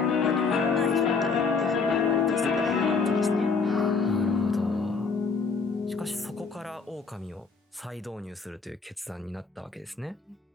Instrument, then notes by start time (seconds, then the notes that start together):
clean electric guitar
0.08 F#3 B3 D#4
0.22 D#3 F#3 B3 D#4
0.36 F#3 B3 D#4
0.50 F#2 C#3 E3 A#3 E4
0.91 E3 A#3 E4
1.05 F#2 C#3 E3 A#3 E4
1.32 C#3 E3 A#3 E4
1.74 E3 A#3 E4
1.88 C#3 E3 A#3 E4
2.29 E3 A#3 E4
2.43 C#3 E3 A#3 E4
2.55 E3 A#3 E4
2.66 B2
2.72 F#3
2.77 G#3
2.82 D#4